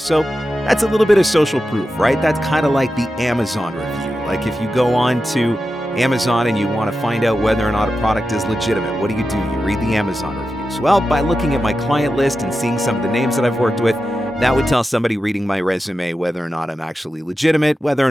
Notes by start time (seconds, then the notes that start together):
0.03 C#2 C#3 G#3 G#4 F5
0.49 D#5
0.94 G#2 C#5
1.85 D#2 D#3 C4 D#4 A#4
2.32 C5
2.78 D#4
3.68 C#2 C#3 C#4 F4 C#5
4.12 A#4
4.56 D#3 G#4
5.47 F3 C#5
5.93 A#4
6.36 C#3 A#4
6.81 C5
7.26 A#1 A#2 C#4 F4 C#5
7.70 C5
8.16 F2 A#4
9.05 C2 C3 D#4 G4
9.50 A4
9.96 C2
10.83 A#1 A#2 A#3 C#4 A#4
11.26 F#4
11.69 C3 F4
12.59 A#2 A#4
13.01 F#4
13.44 G#2 F4
14.30 F#1 F#2 A#3 D#4 F5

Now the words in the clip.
So that's a little bit of social proof, right? That's kind of like the Amazon review. Like if you go on to Amazon and you want to find out whether or not a product is legitimate, what do you do? You read the Amazon reviews. Well, by looking at my client list and seeing some of the names that I've worked with, that would tell somebody reading my resume whether or not I'm actually legitimate, whether or